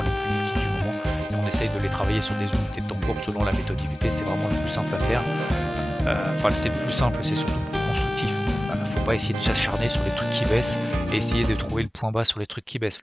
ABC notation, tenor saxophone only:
X:1
M:4/4
L:1/8
Q:1/4=121
K:Ablyd
V:1 name="Tenor saxophone"
G3 E2 E D C- | C3 z4 z | E4 G2 F2 | E6 z G- |
G3 E2 z C D- | D6 z2 |]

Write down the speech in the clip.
les plus liquides du moment, et on essaye de les travailler sur des unités de temps courtes selon la méthode c'est vraiment le plus simple à faire. Euh, enfin c'est le plus simple, c'est surtout le plus constructif. Bah, faut pas essayer de s'acharner sur les trucs qui baissent et essayer de trouver le point bas sur les trucs qui baissent.